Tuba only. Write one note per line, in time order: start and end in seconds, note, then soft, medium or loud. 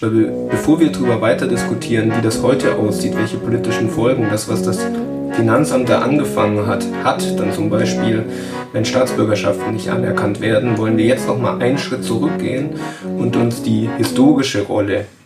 0.20 0.76 B1 medium
0.75 1.09 F#2 medium
1.27 1.82 F#1 medium
1.81 2.15 C#2 medium
2.32 2.87 C#2 medium
2.85 3.20 E2 medium
3.39 3.93 F#2 medium
3.92 4.27 C#2 medium
4.46 5.01 F#2 medium
5.00 5.35 C#2 medium
5.54 6.09 E2 medium
6.08 6.42 C#2 medium
6.60 7.15 F#2 medium
7.14 7.49 C#2 medium
7.68 8.23 B1 medium
8.21 8.56 F#2 medium
8.75 9.31 B1 medium
9.29 9.64 F#2 medium
9.82 10.37 F#1 medium
10.36 10.71 C2 medium
10.89 11.42 C#2 medium
11.41 11.76 G#1 medium
11.95 12.50 F#2 medium
12.49 12.84 C#2 medium
13.02 13.57 F#2 medium
13.55 13.90 B1 medium
14.09 14.39 E2 medium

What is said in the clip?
be bevor wir darüber weiter diskutieren, wie das heute aussieht, welche politischen Folgen das, was das Finanzamt da angefangen hat, hat, dann zum Beispiel wenn Staatsbürgerschaften nicht anerkannt werden, wollen wir jetzt noch mal einen Schritt zurückgehen und uns die historische Rolle